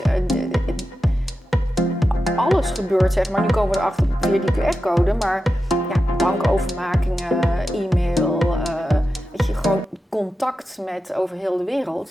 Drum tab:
HH |-x-x-x-x|-x-x-x-x|-x-x-x-x|-x-x-x-x|
SD |--r---r-|--r---r-|--r---r-|--r---r-|
BD |o-o-o-o-|o-o-o-o-|o-o-o-o-|o-o-o-o-|

HH |-x-x-x-x|
SD |--r---r-|
BD |o-o-o-o-|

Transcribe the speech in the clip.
Uh, alles gebeurt zeg maar. Nu komen we erachter via die QR-code, maar ja, bankovermakingen, e-mail, uh, weet je, gewoon contact met over heel de wereld.